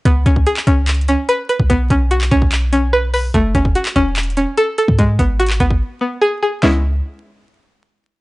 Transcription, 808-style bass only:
\new Staff \with { instrumentName = "808-style bass" } { \clef bass \time 4/4 \key cis \minor \tempo 4 = 146 cis,8 cis,8 r8 cis,4~ cis,16 r4 b,,16~ | b,,8 b,,4 b,,2~ b,,8 | fis,,8 fis,,8 r8 e,,4~ e,,16 r4 gis,16~ | gis,8 gis,,4 gis,,8 r2 |
cis,4 r2. | }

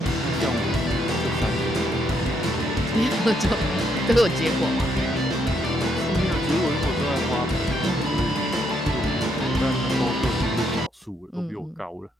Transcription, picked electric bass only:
\new Staff \with { instrumentName = "Picked electric bass" } { \clef bass \time 4/4 \key e \minor \tempo 4 = 177 e,,8 e,,8 e,,8 e,,8 e,,8 g,,8 e,,8 e,,8 | e,,8 e,,8 e,,8 e,,8 e,,8 g,,8 e,,8 d,8 | d,8 d,8 d,8 d,8 d,8 fis,8 b,,8 c,8 | c,8 c,8 c,8 c,8 c,8 e,8 c,8 c,8 |
e,,8 e,,8 e,,8 e,,8 e,,8 g,,8 e,,8 e,,8 | e,,8 e,,8 e,,8 e,,8 e,,8 g,,8 c,8 d,8 | d,8 d,8 d,8 d,8 d,8 fis,8 d,8 c,8 | c,8 c,8 c,8 d,8 e,,8 g,,8 e,,8 e,,8 | }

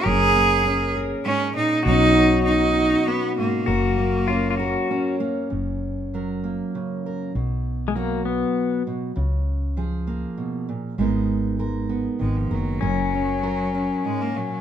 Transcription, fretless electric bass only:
\new Staff \with { instrumentName = "Fretless electric bass" } { \clef bass \time 3/4 \key fis \major \tempo 4 = 99 fis,,2 r4 | b,,2 r4 | fis,,2 r4 | fis,,2 r4 |
b,,2 r4 | cis,2 r4 | gis,,2 gis,,8 fis,,8 | fis,,2 r4 | }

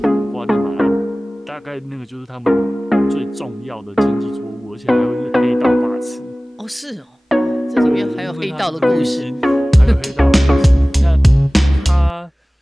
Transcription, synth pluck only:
\new Staff \with { instrumentName = "Synth pluck" } { \time 4/4 \key des \mixolydian \tempo 4 = 99 <aes des' f' aes'>8 r16 <aes des' f' aes'>16 r16 <aes des' f' bes'>4 r4. r16 | <aes des' f' bes'>8 r16 <aes des' f' aes'>4 r8. <aes des' f' aes'>8. r8. | <ces' ees' ges' ces''>8 r16 <ces' ees' ges' ces''>16 r16 <ces' ees' ges' ces''>4 r4. r16 | <ces' ees' ges' des''>8 r16 <ces' ees' ges' bes'>4 r8. <ces' ees' ges' ces''>8. r16 <des' f' aes' des''>8~ |
<des' f' aes' des''>8 r16 <des' f' aes' des''>16 r16 <des' f' aes' des''>4 r4. r16 | }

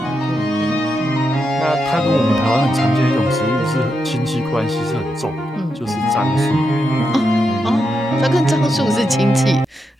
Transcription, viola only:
\new Staff \with { instrumentName = "Viola" } { \time 3/4 \key des \major \tempo 4 = 93 ees'2 des'4 | \key aes \major c'4 ees'4 f'4 | ees'16 des'16 c'16 des'16 ees'16 f'16 g'16 aes'16 g'16 f'16 ees'16 des'16 | r2. |
r2. | }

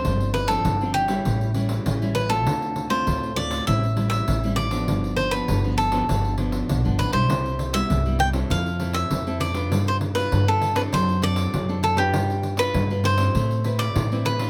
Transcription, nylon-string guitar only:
\new Staff \with { instrumentName = "Nylon-string guitar" } { \time 4/4 \key g \mixolydian \tempo 4 = 99 << { <f c' d'>8. <f c' d'>8 <f c' d'>8 <g des' e'>8. <g cis' e'>8. <g cis' e'>8 <a c' f'>16~ | <a c' f'>8. <a c' f'>8. <a c' f'>8 <g c' e'>16 r16 <g c' e'>8. <g c' e'>8 <f b d'>16~ | <f b d'>8. <f b d'>8 <f b d'>8 <f b d'>16 <f b d'>8 <f b d'>8. <f b d'>8 <g e'>16~ | <g e'>8. <g b e'>8 <g b e'>8 <c' e' a'>8. <c' e' a'>8. <c' e' a'>8 <d' f' b'>16~ |
<d' f' b'>8. <d' f' b'>8 <d' f' b'>8 <c' d' a'>8. <c' d' a'>8 r16 <c' d' a'>8 <d' f' b'>16~ | <d' f' b'>8. <d' f' b'>8 <d' f' b'>8 <c' e'>8. <c' e' b'>8. <c' e' b'>8 <d' f' b'>16 | } \\ { g,4 d4 a,4 e4 | d4 a,4 a,4 e4 | g,4 d4 g,4 d4 | c4 g,4 f4 c4 |
g4 d4 fis4 fis4 | g4 d4 a4 e4 | } >> }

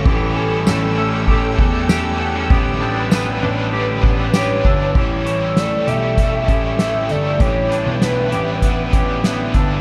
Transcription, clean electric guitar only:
\new Staff \with { instrumentName = "Clean electric guitar" } { \time 4/4 \key a \mixolydian \tempo 4 = 98 <e g'>8 cis'8 a8 cis'8 g'8 a8 g'8 b16 cis'16 | <b g'>8 d'8 b8 d'8 g'8 b8 g'8 d'8 | <e g'>4 a8 g'8 a8 g'8 a4 | <e g'>8 d'8 b8 g'8 b8 g'8 b8 d'8 | }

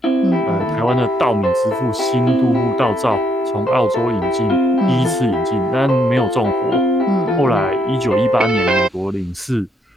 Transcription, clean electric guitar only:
\new Staff \with { instrumentName = "Clean electric guitar" } { \time 4/4 \key c \major \tempo 4 = 108 <c' e'>8 <e' g'>8 <e' a'>8 <e' g'>4 <a' c''>8 <e' a'>8 <e' g'>8 | <c' e'>8 <e' g'>8 <e' a'>8 <e' g'>4 <a' c''>8 <e' a'>8 <e' g'>8 | <c' f'>8 <e' g'>8 <f' a'>8 <e' g'>4 <a' c''>8 <f' a'>8 <e' g'>8 | <c' f'>8 <e' g'>8 <f' a'>8 <e' g'>4 <a' c''>8 <f' a'>8 <e' g'>8 | }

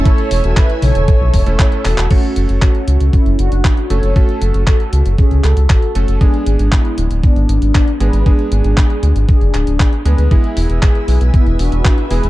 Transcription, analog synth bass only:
\new Staff \with { instrumentName = "Analog synth bass" } { \clef bass \time 4/4 \key fis \minor \tempo 4 = 117 r8 e,,16 e,,16 r8 b,,16 e,,16 r16 b,,16 e,,16 e,,16 r8 e,,16 e,,16 | r8 fis,,16 fis,,16 r8 cis,16 cis,16 r16 fis,,16 fis,,16 fis,,16 r8 fis,,16 fis,,16 | r8 fis,,16 fis,,16 r8 cis,16 fis,,16 r16 cis,16 cis,16 cis,16 r8 fis,,16 fis,,16 | r8 gis,,16 gis,,16 r8 d,,16 d,,16 r16 gis,,16 gis,,16 gis,,16 r8 gis,,16 gis,,16 |
r8 gis,,16 gis,,16 r8 d,16 gis,,16 r16 fis,,16 d,,16 d,,16 r8 d,16 d,16 | r8 e,,16 e,,16 r8 b,,16 b,,16 r16 e,,16 e,,16 e,,16 r8 e,,16 e,,16 | }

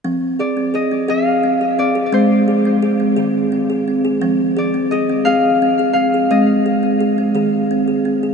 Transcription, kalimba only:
<<
  \new Staff \with { instrumentName = "Kalimba" } { \time 6/8 \key f \dorian \tempo 4. = 57 c'8 aes'16 c'16 aes'16 c'16 aes'8 c'16 aes'16 c'16 aes'16 | c'8 aes'16 c'16 aes'16 c'16 aes'8 c'16 aes'16 c'16 aes'16 | c'8 aes'16 c'16 aes'16 c'16 aes'8 c'16 aes'16 c'16 aes'16 | c'8 aes'16 c'16 aes'16 c'16 aes'8 c'16 aes'16 c'16 aes'16 | }
  \new Staff \with { instrumentName = "Kalimba" } { \clef bass \time 6/8 \key f \dorian f4. c'8 r4 | aes4. ees8 r4 | f4. c'8 r4 | aes4. ees8 r4 | }
>>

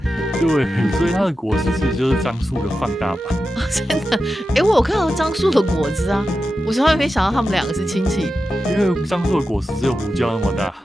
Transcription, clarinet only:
\new Staff \with { instrumentName = "Clarinet" } { \time 4/4 \key bes \dorian \tempo 4 = 202 r2 r8 des'8 ees'4 | r4 ees'8 ees'8 ees'8 r8 ees'8 r8 | r4 f'8 aes'4 bes'4 c''8~ | c''8 c''8 ees''8 bes'8 aes'8 g'8 aes'8. r16 |
r4 f'8 aes'8 aes'8 bes'4 c''8 | bes'8 aes'2. r8 | r4 f'8 aes'4 bes'4 c''8~ | c''8 c''8 ees''8 bes'8 aes'8 g'8 aes'8. r16 |
r4 f'8 aes'4 bes'4 c''8 | }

